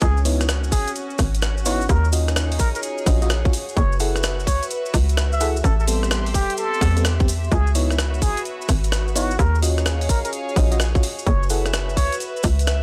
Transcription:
0.01 fm bass C#2, string section C#4, muted trumpet G#4, kick, closed hi-hat, cabasa
0.17 string section F#4, cabasa
0.25 fm electric piano B3 D#4 E4 C#5, open hi-hat, cabasa
0.41 cross-stick, cabasa
0.49 cross-stick, closed hi-hat, cabasa
0.64 cabasa
0.72 fm bass G#1, muted trumpet G#4, kick, open hi-hat, cabasa
0.88 closed hi-hat, cabasa
0.96 closed hi-hat, cabasa
1.10 cabasa
1.18 fm bass G#1, kick, cross-stick, open hi-hat, cabasa
1.35 closed hi-hat, cabasa
1.42 cross-stick, closed hi-hat, cabasa
1.58 cabasa
1.65 fm electric piano B3 D#4 E4 C#5, muted trumpet F#4, open hi-hat, cabasa
1.81 cabasa
1.89 fm bass D#2, string section D#4, muted trumpet A#4, kick, closed hi-hat, cabasa
2.05 string section G#4, cabasa
2.12 fm electric piano C#4 F4 F#4 D#5, open hi-hat, cabasa
2.28 string section C#5, cross-stick, closed hi-hat, cabasa
2.36 cross-stick, closed hi-hat, cabasa
2.52 open hi-hat, cabasa
2.59 fm bass A#1, muted trumpet A#4, kick, open hi-hat, cabasa
2.75 muted trumpet A#4, closed hi-hat, cabasa
2.83 closed hi-hat, cabasa
2.98 cabasa
3.06 fm bass A#1, fm electric piano C#4 F4 F#4 D#5, kick, cross-stick, open hi-hat, cabasa
3.22 fm electric piano C#4 F4 F#4 D#5, closed hi-hat, cabasa
3.30 cross-stick, closed hi-hat, cabasa
3.45 fm electric piano C#4 F4 F#4 C#5, kick, cabasa
3.53 string section F#4, open hi-hat, cabasa
3.69 cabasa
3.77 fm bass F#1, muted trumpet C#5, kick, closed hi-hat, cabasa
3.83 string section B4
3.92 string section E5, cabasa
4.00 fm electric piano E4 G#4 A4 F#5, open hi-hat, cabasa
4.16 cross-stick, closed hi-hat, cabasa
4.23 cross-stick, closed hi-hat, cabasa
4.40 cabasa
4.47 fm bass C#2, muted trumpet C#5, kick, open hi-hat, cabasa
4.63 closed hi-hat, cabasa
4.71 closed hi-hat, cabasa
4.86 cabasa
4.94 fm bass C#2, kick, cross-stick, open hi-hat, cabasa
5.09 closed hi-hat, cabasa
5.17 cross-stick, closed hi-hat, cabasa
5.32 muted trumpet E5, cabasa
5.40 fm electric piano E4 G#4 A4 F#5, open hi-hat, cabasa
5.56 cabasa
5.64 fm bass A1, string section G4, muted trumpet A4, kick, closed hi-hat, cabasa
5.80 muted trumpet A4, cabasa
5.84 fm electric piano G3 B3 C4 A4, string section C6, open hi-hat, cabasa
6.03 cross-stick, closed hi-hat, cabasa
6.11 cross-stick, closed hi-hat, cabasa
6.26 open hi-hat, cabasa
6.34 fm bass E1, muted trumpet G4, kick, open hi-hat, cabasa
6.50 closed hi-hat, cabasa
6.57 muted trumpet A4, closed hi-hat, cabasa
6.74 cabasa
6.81 fm bass E2, fm electric piano G3 B3 C4 A4, kick, cross-stick, open hi-hat, cabasa
6.97 fm electric piano G3 B3 C4 A4, closed hi-hat, cabasa
7.05 cross-stick, closed hi-hat, cabasa
7.20 fm electric piano G3 B3 C4 G4, kick, cabasa
7.28 open hi-hat, cabasa
7.44 cabasa
7.52 fm bass C#2, string section F#4, muted trumpet G#4, kick, closed hi-hat, cabasa
7.67 cabasa
7.75 fm electric piano B3 D#4 E4 C#5, open hi-hat, cabasa
7.82 string section B4
7.91 cross-stick, closed hi-hat, cabasa
7.99 cross-stick, closed hi-hat, cabasa
8.14 cabasa
8.22 fm bass G#1, muted trumpet G#4, kick, open hi-hat, cabasa
8.37 closed hi-hat, cabasa
8.45 closed hi-hat, cabasa
8.61 cabasa
8.69 fm bass G#1, kick, cross-stick, open hi-hat, cabasa
8.84 closed hi-hat, cabasa
8.92 cross-stick, closed hi-hat, cabasa
9.08 cabasa
9.16 fm electric piano B3 D#4 E4 C#5, muted trumpet F#4, open hi-hat, cabasa
9.31 cabasa
9.39 fm bass D#2, string section G#4, muted trumpet A#4, kick, closed hi-hat, cabasa
9.55 cabasa
9.61 fm electric piano C#4 F4 F#4 D#5, string section C#5, open hi-hat, cabasa
9.78 cross-stick, closed hi-hat, cabasa
9.86 cross-stick, closed hi-hat, cabasa
9.92 string section F5
10.01 open hi-hat, cabasa
10.09 fm bass A#1, muted trumpet A#4, kick, open hi-hat, cabasa
10.25 muted trumpet A#4, closed hi-hat, cabasa
10.33 closed hi-hat, cabasa
10.49 cabasa
10.56 fm bass A#1, fm electric piano C#4 F4 F#4 D#5, kick, cross-stick, open hi-hat, cabasa
10.72 fm electric piano C#4 F4 F#4 D#5, closed hi-hat, cabasa
10.80 cross-stick, closed hi-hat, cabasa
10.95 fm electric piano C#4 F4 F#4 C#5, kick, cabasa
11.03 string section F#4, open hi-hat, cabasa
11.19 cabasa
11.27 fm bass F#1, muted trumpet C#5, kick, closed hi-hat, cabasa
11.31 string section B4
11.43 cabasa
11.50 fm electric piano E4 G#4 A4 F#5, string section E5, open hi-hat, cabasa
11.66 cross-stick, closed hi-hat, cabasa
11.73 cross-stick, closed hi-hat, cabasa
11.89 cabasa
11.97 fm bass C#2, muted trumpet C#5, kick, open hi-hat, cabasa
12.12 closed hi-hat, cabasa
12.20 closed hi-hat, cabasa
12.37 cabasa
12.43 fm bass C#2, kick, cross-stick, open hi-hat, cabasa
12.59 closed hi-hat, cabasa
12.67 cross-stick, closed hi-hat, cabasa

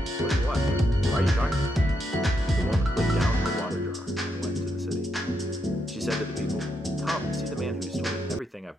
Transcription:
Already playing: clean electric guitar C#4 F4 A#4, violin section F#6
0.06 open hi-hat
0.19 grand piano G#3 A#3 C#4 F4, clean electric guitar F4 A#4, closed hi-hat, high conga, maracas
0.30 clean electric guitar C#4 F4 A#4, kick, clap, closed hi-hat
0.43 closed hi-hat, maracas
0.54 fingered electric bass C#2, grand piano G#3 A#3 C#4 F4, clean electric guitar C#4 F4 A#4, open hi-hat, high conga
0.68 grand piano G#3 A#3 C#4 F4, closed hi-hat, low conga, maracas
0.79 fingered electric bass A#2, kick, closed hi-hat, maracas
0.92 fingered electric bass F#1, clean electric guitar F4 A#4, closed hi-hat, maracas
1.03 fingered electric bass C#2, grand piano G#3 A#3 C#4 F4, clean electric guitar C#4 F4 A#4, open hi-hat, high conga
1.16 fingered electric bass F#2, closed hi-hat, high woodblock, maracas
1.27 clean electric guitar C#4 F4 A#4, kick, clap, closed hi-hat
1.39 grand piano G#3 A#3 C#4 F4, clean electric guitar F4 A#4, closed hi-hat, high conga, maracas
1.51 fingered electric bass C#2, clean electric guitar C#4 F4 A#4, open hi-hat, high woodblock
1.64 closed hi-hat, maracas
1.75 fingered electric bass D2, grand piano F#3 A3 B3 E4, clean electric guitar A3 D4 F#4 B4, kick, closed hi-hat, high conga, maracas
1.89 closed hi-hat, maracas
2.00 open hi-hat
2.12 grand piano F#3 A3 B3 E4, clean electric guitar D4 F#4 B4, closed hi-hat, high conga, maracas
2.24 clean electric guitar A3 D4 F#4 B4, kick, clap, closed hi-hat, maracas
2.38 open hi-hat, maracas
2.48 fingered electric bass B1, grand piano F#3 A3 B3 E4, clean electric guitar A3 D4 F#4 B4, kick, open hi-hat, high conga
2.60 grand piano F#3 A3 B3 E4, clean electric guitar D4 F#4 B4, closed hi-hat, low conga, maracas
2.73 fingered electric bass B1, kick, clap, closed hi-hat, maracas
2.85 clean electric guitar D4 F#4 B4, closed hi-hat, high woodblock, maracas
2.96 fingered electric bass A1, grand piano F#3 A3 B3 E4, clean electric guitar A3 D4 F#4 B4, open hi-hat, high conga
3.09 open hi-hat, high woodblock, maracas
3.20 clean electric guitar A3 D4 F#4 B4, kick, clap, closed hi-hat, maracas
3.33 grand piano F#3 A3 B3 E4, clean electric guitar D4 F#4 B4, closed hi-hat, high conga, low conga, maracas
3.44 clean electric guitar A3 D4 F#4 B4, open hi-hat, high woodblock
3.58 closed hi-hat, maracas
3.69 grand piano F#2 G#3 A#3 C#4 F4, clean electric guitar C#4, violin section C#4 F#6, shaker
3.73 clean electric guitar A#4
3.95 shaker
4.06 grand piano F#2 G#3 A#3 C#4 F4, shaker
4.18 clap, shaker
4.42 grand piano F#2 G#3 A#3 C#4 F4, shaker
4.55 grand piano F#2 G#3 A#3 C#4 F4, shaker
4.65 clean electric guitar C#4 F4 A#4, shaker
4.90 grand piano F#2 G#3 A#3 C#4 F4, shaker
5.04 shaker
5.14 clean electric guitar C#4 F4 A#4, clap, shaker
5.27 grand piano F#2 G#3 A#3 C#4 F4
5.40 shaker
5.52 shaker
5.62 grand piano D2 F#3 A3 B3 E4, clean electric guitar A3 B3 F#4, shaker
5.66 clean electric guitar A4
5.88 shaker
6.00 grand piano D2 F#3 A3 B3 E4, shaker
6.11 clap, shaker
6.35 grand piano D2 F#3 A3 B3 E4, shaker
6.48 grand piano D2 F#3 A3 B3 E4, shaker
6.59 clean electric guitar A3 B3 F#4 A4, clap, shaker
6.84 grand piano D2 F#3 A3 B3 E4, shaker
6.98 shaker
7.08 clean electric guitar A3 B3 A4, clap, shaker
7.21 grand piano D2 F#3 A3 B3 E4
7.33 shaker
7.46 shaker
7.56 grand piano F#2 G#3 A#3 C#4 F4, clean electric guitar C#4 F4 A#4, shaker
7.81 clean electric guitar F4 A#4, shaker
7.93 grand piano F#2 G#3 A#3 C#4 F4, shaker
8.05 clap, shaker
8.29 grand piano F#2 G#3 A#3 C#4 F4, shaker

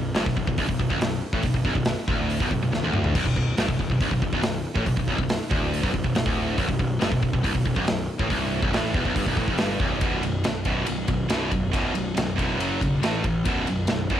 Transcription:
Already playing: picked electric bass B0, distorted electric guitar B1
0.15 picked electric bass G1, distorted electric guitar G2, snare, open hi-hat
0.26 picked electric bass B0, distorted electric guitar B1, kick
0.36 picked electric bass B0, distorted electric guitar B1, kick
0.47 picked electric bass B0, distorted electric guitar B1, kick
0.58 picked electric bass C1, distorted electric guitar C2, kick, open hi-hat
0.68 picked electric bass B0, distorted electric guitar B1, kick
0.79 picked electric bass B0, distorted electric guitar B1, kick
0.89 picked electric bass B0, distorted electric guitar B1, kick
1.00 picked electric bass B0, distorted electric guitar B1, snare, open hi-hat
1.33 picked electric bass A1, distorted electric guitar A2, kick
1.43 picked electric bass B0, distorted electric guitar B1, kick, open hi-hat
1.54 picked electric bass B0, distorted electric guitar B1, kick
1.65 picked electric bass B0, distorted electric guitar B1, kick
1.75 picked electric bass B0, distorted electric guitar B1, kick
1.85 snare, open hi-hat
1.97 snare
2.08 picked electric bass D1, distorted electric guitar D2, kick
2.30 open hi-hat
2.40 picked electric bass B0, distorted electric guitar B1, kick
2.51 picked electric bass B0, distorted electric guitar B1, kick
2.63 picked electric bass B0, distorted electric guitar B1
2.73 picked electric bass B0, distorted electric guitar B1, snare
2.83 picked electric bass D1, distorted electric guitar D2, high tom
2.93 mid tom
3.04 floor tom
3.15 picked electric bass B0, distorted electric guitar B1, kick, crash
3.26 picked electric bass B0, distorted electric guitar B1, kick
3.36 picked electric bass B0, distorted electric guitar B1, kick
3.57 picked electric bass G1, distorted electric guitar G2, snare, open hi-hat
3.69 picked electric bass B0, distorted electric guitar B1, kick
3.79 picked electric bass B0, distorted electric guitar B1, kick
3.90 picked electric bass B0, distorted electric guitar B1, kick
4.00 picked electric bass C1, distorted electric guitar C2, kick, open hi-hat
4.11 picked electric bass B0, distorted electric guitar B1, kick
4.22 picked electric bass B0, distorted electric guitar B1, kick
4.33 picked electric bass B0, distorted electric guitar B1, kick
4.43 picked electric bass B0, distorted electric guitar B1, snare, open hi-hat
4.76 picked electric bass A1, distorted electric guitar A2, kick
4.86 picked electric bass B0, distorted electric guitar B1, kick, open hi-hat
4.97 picked electric bass B0, distorted electric guitar B1, kick
5.08 picked electric bass B0, distorted electric guitar B1, kick
5.18 picked electric bass B0, distorted electric guitar B1, kick
5.23 distorted electric guitar B1
5.29 snare, open hi-hat
5.41 snare
5.51 picked electric bass D1, distorted electric guitar D2, kick
5.74 open hi-hat
5.83 picked electric bass B0, distorted electric guitar B1, kick
5.94 picked electric bass B0, distorted electric guitar B1, kick
6.04 picked electric bass B0, distorted electric guitar B1, kick
6.15 picked electric bass B0, distorted electric guitar B1, snare, open hi-hat
6.26 picked electric bass D1, distorted electric guitar D2, kick
6.58 picked electric bass B0, distorted electric guitar B1, kick, open hi-hat
6.68 picked electric bass B0, distorted electric guitar B1, kick
6.79 picked electric bass B0, distorted electric guitar B1, kick
6.99 picked electric bass G1, distorted electric guitar G2, snare, open hi-hat
7.11 picked electric bass B0, distorted electric guitar B1, kick
7.22 picked electric bass B0, distorted electric guitar B1, kick
7.33 picked electric bass B0, distorted electric guitar B1, kick
7.43 picked electric bass C1, distorted electric guitar C2, kick, open hi-hat
7.54 picked electric bass B0, distorted electric guitar B1, kick
7.65 picked electric bass B0, distorted electric guitar B1, kick
7.76 picked electric bass B0, distorted electric guitar B1, kick
7.87 picked electric bass B0, distorted electric guitar B1, snare, open hi-hat
8.19 picked electric bass A1, distorted electric guitar A2, kick
8.30 picked electric bass C1, distorted electric guitar C2, kick, open hi-hat
8.62 picked electric bass B0, distorted electric guitar B1, kick
8.72 picked electric bass A1, distorted electric guitar A2, snare, open hi-hat
8.85 snare
8.94 picked electric bass E1, distorted electric guitar E2, kick
9.05 picked electric bass B0, distorted electric guitar B1, kick
9.16 picked electric bass G1, distorted electric guitar G2, kick, open hi-hat
9.26 picked electric bass B0, distorted electric guitar B1, kick
9.37 picked electric bass A1, distorted electric guitar A2, kick
9.48 picked electric bass F1, distorted electric guitar F2, kick
9.58 picked electric bass G1, distorted electric guitar G2, snare, open hi-hat
9.80 picked electric bass B0, distorted electric guitar B1, kick
10.01 picked electric bass B0, distorted electric guitar B1 F#2 B2, kick, ride
10.23 picked electric bass B0, distorted electric guitar B1 F#2, ride
10.44 picked electric bass B0, distorted electric guitar B1 F#2, snare, ride
10.65 picked electric bass B0, distorted electric guitar B1 F#2 B2, kick, ride
10.86 picked electric bass B0, distorted electric guitar B1 F#2, ride
11.08 picked electric bass B0, distorted electric guitar B1 F#2, kick, ride
11.30 picked electric bass B0, distorted electric guitar B1 F#2 B2, snare, ride
11.52 picked electric bass B0, distorted electric guitar B1 F#2, kick, ride
11.73 picked electric bass B0, distorted electric guitar B1 F#2 B2, kick, ride
11.93 picked electric bass B0, distorted electric guitar B1 F#2, ride
12.14 picked electric bass B0, distorted electric guitar B1 F#2, snare, ride
12.19 distorted electric guitar F#2
12.37 picked electric bass E1, distorted electric guitar B1 F#2 B2, kick, ride
12.59 picked electric bass F#1, distorted electric guitar F#2 C#3 F#3, ride
12.81 picked electric bass B1, distorted electric guitar F#2 C#3, kick, ride
13.02 picked electric bass A1, distorted electric guitar A2 E3 A3, snare, ride
13.23 picked electric bass A1, distorted electric guitar A2 E3, kick, ride
13.44 picked electric bass B0, distorted electric guitar B1 F#2 B2, kick, ride
13.67 picked electric bass B0, distorted electric guitar B1 F#2, ride
13.87 picked electric bass B0, distorted electric guitar B1 F#2, snare, ride
14.10 picked electric bass B0, distorted electric guitar B1 F#2 B2, kick, ride

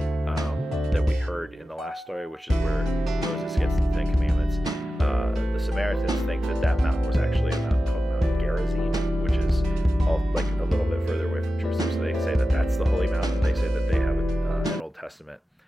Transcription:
Already playing: 808-style bass D2, tine electric piano D3 D4 F#4 C5 E5, steel-string acoustic guitar D3
0.00 steel-string acoustic guitar A3, closed hi-hat
0.36 steel-string acoustic guitar C4, snare, closed hi-hat
0.57 808-style bass D3
0.71 808-style bass D2, tine electric piano D3 D4 F#4 C5 D5, steel-string acoustic guitar F#4, synth pluck E5, closed hi-hat
0.84 closed hi-hat
0.92 808-style bass D2, kick, closed hi-hat
1.07 kick, crash
1.78 synth pluck F#5
2.49 808-style bass E1, tine electric piano E3 D4 F#4 G4 E5, steel-string acoustic guitar E3, kick, crash
2.86 steel-string acoustic guitar C4, closed hi-hat
3.06 tine electric piano E3 D4 F#4 G4 E5, steel-string acoustic guitar D4
3.21 steel-string acoustic guitar G3, synth pluck D5, snare, closed hi-hat
3.57 808-style bass E1, tine electric piano E3 D4 G4 F#5, steel-string acoustic guitar D4, kick, closed hi-hat
3.66 tine electric piano E5, closed hi-hat
3.78 kick, closed hi-hat
3.93 steel-string acoustic guitar G3, closed hi-hat
4.05 closed hi-hat
4.14 808-style bass E1, kick, closed hi-hat
4.29 steel-string acoustic guitar F#4, kick, closed hi-hat
4.65 steel-string acoustic guitar G3, snare, closed hi-hat
5.00 808-style bass A1, tine electric piano A3 E4 G4 B4 C5, steel-string acoustic guitar A3, kick, closed hi-hat
5.35 steel-string acoustic guitar A3, closed hi-hat
5.72 steel-string acoustic guitar G4, synth pluck G5, closed hi-hat
5.92 tine electric piano A3 E4 G4 B4 C5
6.07 steel-string acoustic guitar C4, snare, closed hi-hat
6.42 tine electric piano A3 E4 G4 B4 C5 A5, steel-string acoustic guitar G4, closed hi-hat
6.51 tine electric piano D5, closed hi-hat
6.64 808-style bass A1, tine electric piano G5, kick, closed hi-hat
6.79 steel-string acoustic guitar C4, tine electric piano F#5, kick, closed hi-hat
6.91 closed hi-hat
7.03 closed hi-hat
7.14 808-style bass A2, tine electric piano A3 E4 G4 B4 C5, steel-string acoustic guitar B4, kick, closed hi-hat
7.35 tine electric piano G5, kick
7.50 steel-string acoustic guitar C4, tine electric piano E5, snare, closed hi-hat
7.71 808-style bass A1, tine electric piano D5, kick
7.86 steel-string acoustic guitar B4, tine electric piano C5, closed hi-hat
8.21 808-style bass E1, tine electric piano E3 E4 F#4 G4 D5, steel-string acoustic guitar E3, kick, closed hi-hat
8.57 steel-string acoustic guitar D4, closed hi-hat
8.77 tine electric piano E3 E4 F#4 G4 D5
8.93 steel-string acoustic guitar G3, snare, closed hi-hat
9.28 808-style bass E1, tine electric piano E3 E4 F#4 G4 D5, steel-string acoustic guitar D4, kick, closed hi-hat
9.41 closed hi-hat
9.49 kick, closed hi-hat
9.64 steel-string acoustic guitar G3, closed hi-hat
9.76 closed hi-hat
9.85 808-style bass G1, kick, closed hi-hat
10.00 steel-string acoustic guitar F#4, synth pluck B5, kick, closed hi-hat
10.36 steel-string acoustic guitar G3, snare, closed hi-hat
10.71 808-style bass E2, tine electric piano A3 E4 G4 B4 C5, steel-string acoustic guitar A3, kick, closed hi-hat
11.07 steel-string acoustic guitar A3, closed hi-hat
11.43 steel-string acoustic guitar G4, closed hi-hat
11.63 tine electric piano A3 E4 G4 B4 D5
11.79 steel-string acoustic guitar C4, snare, closed hi-hat
12.14 tine electric piano A3 E4 G4 B4 C#5, steel-string acoustic guitar G4, closed hi-hat
12.22 tine electric piano D5, closed hi-hat
12.35 808-style bass A1, kick, closed hi-hat
12.50 steel-string acoustic guitar C4, kick, closed hi-hat
12.85 808-style bass A1, tine electric piano A3 E4 G4 B4 C#5, steel-string acoustic guitar B4, kick, closed hi-hat
12.94 tine electric piano D5, closed hi-hat
13.07 closed hi-hat
13.14 closed hi-hat
13.21 steel-string acoustic guitar C4, snare, closed hi-hat
13.42 808-style bass A1, kick, cross-stick
13.57 steel-string acoustic guitar B4, open hi-hat
13.92 808-style bass E1, tine electric piano E3 E4 F#4 G4 D5, steel-string acoustic guitar E3, kick, closed hi-hat
14.29 steel-string acoustic guitar D4, closed hi-hat
14.49 tine electric piano E3 E4 F#4 G4 D5
14.64 steel-string acoustic guitar G3, snare, closed hi-hat

